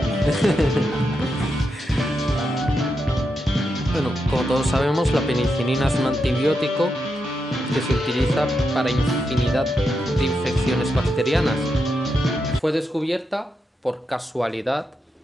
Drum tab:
CC |----------------|----------------|----------------|----------------|
HH |x-xxx-xx--------|x-xxx-xxx-x-x-x-|x-xxx-xxx-x-x-xx|x-xxx-xxx-x-x-x-|
SD |----o---o-------|----o-------o---|----o-------o-o-|----o-------o---|
T1 |----------o-----|----------------|----------------|----------------|
T2 |------------o---|----------------|----------------|----------------|
FT |--------------o-|----------------|----------------|----------------|
BD |o-o---o---------|o--o---o---o---o|o--o---o---o---o|o--o---o---o---o|

CC |----------------|x---------------|----------------|----------------|
HH |----------------|--xxx-xxx-x-x-xx|x-x-x-xxx-xxx-x-|x-xxx-xxx-x-x-xx|
SD |------------o-o-|----o-------o---|----o-------o---|----o-------o-o-|
T1 |----------------|----------------|----------------|----------------|
T2 |----------------|----------------|----------------|----------------|
FT |----------------|----------------|----------------|----------------|
BD |----------------|o--o---o---o---o|o--o---o---o---o|o--o---o---o---o|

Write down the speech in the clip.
No, no, no. Bueno, como todos sabemos, la penicilina es un antibiótico que se utiliza para infinidad de infecciones bacterianas. Fue descubierta por casualidad,